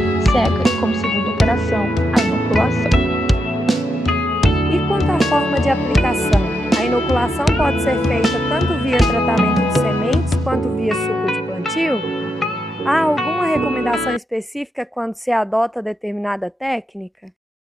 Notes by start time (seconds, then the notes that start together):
Already playing: F#1 F#2 C#3 F#3 A3 F#4 G#4 E5
0.26 D5, kick
0.45 floor tom
0.64 A3 F#4 B4 C#5, snare
1.04 C#5
1.40 A1 A2 E3 A3 B3 C#4 E4 A4 B4, kick, floor tom
1.97 floor tom
2.16 B3 C#4 A4, snare
2.53 B4, floor tom
2.91 B3 C#4 F#4 E5, kick, floor tom
3.29 kick
3.67 C#3 B3 C#4 B4, snare
4.06 G#4, floor tom
4.43 D2 D3 F#3 D4 E4 F#4 A4, kick, floor tom
5.00 floor tom
5.20 D4 E4 A4 C#5, snare
5.57 floor tom
5.95 D4 E4 F#4 B4, kick, floor tom
6.33 kick
6.71 D4 E4 F4 A4, snare
6.79 F#4
7.09 floor tom
7.47 C#2 C#3 E3 A3 B3 C#4 E4 A4 B4, kick, floor tom
8.04 floor tom
8.23 B3 C#4 A4, snare
8.61 floor tom
8.93 A4
8.99 E2 B2 E3 G#3 B3 E4 G#4 B4, kick, snare
9.38 G#4, high tom
9.56 high tom
9.75 B3 E4 B4, mid tom
10.13 floor tom
10.32 floor tom
10.51 A1 A2 E3 F#3 C#4 F#4 A4 B4
10.91 F#4
11.26 C#4 F#4 A4 B4
11.66 A4
12.02 C#4 F#4 A4
12.42 A4
12.78 C#4 F#4 A4
13.18 F#4
13.55 B1 B2 A3 B3 D4 G#4 C#5
13.62 A4
13.93 E4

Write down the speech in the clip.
seca e como segunda operação, a inoculação. E quanto à forma de aplicação? A inoculação pode ser feita tanto via tratamento de sementes quanto via suco de plantio? Há alguma recomendação específica quando se adota determinada técnica?